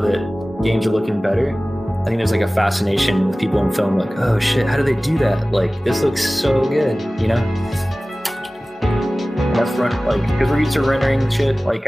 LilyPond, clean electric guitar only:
\new Staff \with { instrumentName = "Clean electric guitar" } { \time 4/4 \key a \major \tempo 4 = 82 <a e' gis'>16 r8 <a e' gis'>8. r8 <a e' gis'>8 r8 <a e' gis'>16 r8. | <b cis' fis' gis'>16 r8 <b cis' fis' gis'>8. r8 <b cis' fis' gis'>8 r8 <b cis' fis' gis'>16 r8. | <a e' gis'>16 r8 <a e' gis'>8. r8 <a e' gis'>8 cis''16 d''16 e''16 fis''8. | <b cis' fis' gis'>16 r8 <b cis' fis' b'>8 r8. <b cis' fis' gis'>4 r4 | }